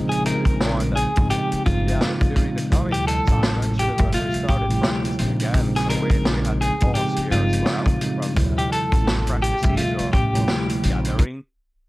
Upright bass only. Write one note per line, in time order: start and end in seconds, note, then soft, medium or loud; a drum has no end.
0.00 0.29 A#1 loud
0.45 1.03 A#1 medium
1.17 1.29 G#1 medium
1.52 muted upright bass stroke medium
1.66 1.95 G1 medium
2.72 3.18 D2 loud
3.28 3.86 A1 loud
4.00 4.11 G1 medium
4.34 muted upright bass stroke soft
4.49 4.78 A1 medium
5.19 5.94 A#1 loud
6.10 6.68 A#1 medium
6.82 6.94 G#1 medium
7.17 muted upright bass stroke medium
7.31 7.60 G1 medium
8.37 8.83 D2 loud
8.92 9.50 A1 loud
9.64 9.76 G1 medium
9.99 muted upright bass stroke soft
10.13 10.42 A1 loud
10.84 11.27 A#1 loud